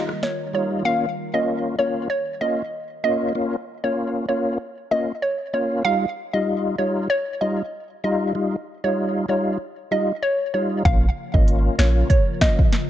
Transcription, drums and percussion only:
0.09 cross-stick medium
0.23 snare medium
10.85 kick loud
10.85 closed hi-hat medium
11.34 kick medium
11.48 closed hi-hat medium
11.79 finger snap medium
11.79 snare loud
12.10 kick medium
12.10 closed hi-hat medium
12.41 finger snap medium
12.41 kick medium
12.41 snare loud
12.59 kick loud
12.72 snare medium
12.72 closed hi-hat medium

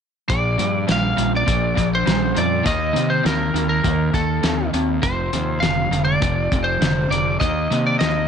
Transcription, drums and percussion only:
0.30 kick medium
0.30 closed hi-hat medium
0.59 closed hi-hat medium
0.89 snare medium
0.89 closed hi-hat medium
1.18 closed hi-hat medium
1.48 kick medium
1.48 closed hi-hat medium
1.77 kick medium
1.77 closed hi-hat medium
2.07 snare loud
2.07 closed hi-hat medium
2.37 closed hi-hat medium
2.66 kick medium
2.66 closed hi-hat medium
2.96 closed hi-hat medium
3.26 snare medium
3.26 closed hi-hat medium
3.56 closed hi-hat medium
3.85 kick loud
3.85 closed hi-hat medium
4.14 kick medium
4.14 closed hi-hat medium
4.43 snare loud
4.43 closed hi-hat medium
4.74 closed hi-hat soft
5.03 kick loud
5.03 closed hi-hat medium
5.33 closed hi-hat medium
5.63 snare medium
5.63 closed hi-hat medium
5.93 closed hi-hat medium
6.22 kick medium
6.22 closed hi-hat medium
6.52 kick medium
6.52 closed hi-hat medium
6.82 snare loud
6.82 closed hi-hat medium
7.12 closed hi-hat medium
7.41 kick medium
7.41 closed hi-hat medium
7.72 closed hi-hat medium
8.01 snare medium
8.01 closed hi-hat medium

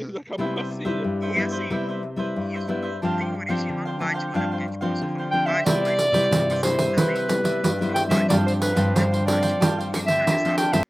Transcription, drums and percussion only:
5.66 pandeiro medium
5.85 pandeiro soft
5.99 pandeiro medium
6.14 pandeiro soft
6.32 pandeiro medium
6.50 pandeiro soft
6.63 pandeiro medium
6.79 pandeiro medium
6.98 pandeiro medium
7.15 pandeiro soft
7.29 pandeiro medium
7.45 pandeiro medium
7.64 pandeiro medium
7.82 pandeiro soft
7.96 pandeiro medium
8.11 pandeiro medium
8.30 pandeiro medium
8.48 pandeiro soft
8.62 pandeiro medium
8.77 pandeiro medium
8.96 pandeiro medium
9.14 pandeiro soft
9.28 pandeiro medium
9.43 pandeiro medium
9.62 pandeiro medium
9.81 pandeiro soft
9.94 pandeiro medium
10.08 pandeiro soft
10.27 pandeiro medium
10.45 pandeiro soft
10.58 pandeiro medium
10.73 pandeiro medium

